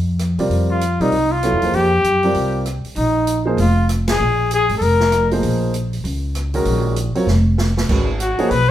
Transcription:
Already playing: F2
0.19 cross-stick, closed hi-hat
0.38 C3 G3 C4 F4 A#4 D5, open hi-hat
0.50 F2, open hi-hat
0.70 F4
0.81 closed hi-hat
1.00 C3 G3 C4 D#4 F4 A#4 D5, open hi-hat
1.11 C2, open hi-hat
1.32 F4
1.43 F#3 B3 E4 A4 C#5, cross-stick, closed hi-hat
1.53 F2
1.62 D#2 F3 A#3 D#4 G#4 C5, open hi-hat
1.73 F2 G4, open hi-hat
2.04 F#2, closed hi-hat
2.23 G3 C4 F4 A#4 D5, open hi-hat
2.35 C2, open hi-hat
2.66 cross-stick, closed hi-hat
2.84 muted upright bass stroke, open hi-hat
2.96 A#1 D#4, open hi-hat
3.27 closed hi-hat
3.45 F3 A#3 D#4 G#4 C5
3.57 F1 F4, open hi-hat
3.89 cross-stick, closed hi-hat
4.08 G#4, snare, ride
4.19 A#1
4.51 G#4, closed hi-hat
4.69 G#1, open hi-hat
4.78 F1 A4
4.82 A#4, open hi-hat
5.00 snare
5.12 cross-stick, closed hi-hat
5.31 F3 A#3 D#4 G#4 C5, open hi-hat
5.43 A#1, open hi-hat
5.74 closed hi-hat
5.93 open hi-hat
6.04 C#2, open hi-hat
6.35 cross-stick, closed hi-hat
6.54 D#3 G#3 C#4 F#4 A#4, open hi-hat
6.65 A#1, open hi-hat
6.96 closed hi-hat
7.15 F#3 C4 F4 A#4 C#5, muted upright bass stroke, open hi-hat
7.27 F1, snare
7.58 snare
7.77 snare
7.89 G#1 D#3 G#3 C#4 F#4 B4, kick, crash
8.20 F#4, closed hi-hat
8.39 F3 A#3 D#4 G#4 C#5, muted upright bass stroke, open hi-hat
8.50 B1 B4, open hi-hat

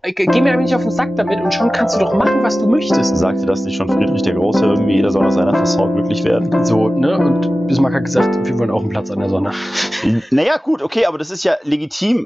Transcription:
0.27 F3 D4 E4 C5
1.27 E5 A5
1.45 D5 G5
1.60 C5 F5
1.78 B4 E5
1.93 A4 D5
2.12 G4 C5
2.24 G#3 C#4 F4 C5
2.90 G3 C4 E4 B4
3.89 G3 C4 D4 B4
3.97 E4
4.54 G3 C4 D#4 B4
4.62 E4
5.20 G3 C4 E4 B4
5.52 E3 D4 E4 C5
5.59 F3
6.52 F3 D4 E4 C5
7.18 F3 D4 E4 B4
8.18 G3 B3 F4 A4
9.17 G3 B3 F4 A4
9.83 G3 B3 F4 A4
10.49 G3 B3 F4 A4

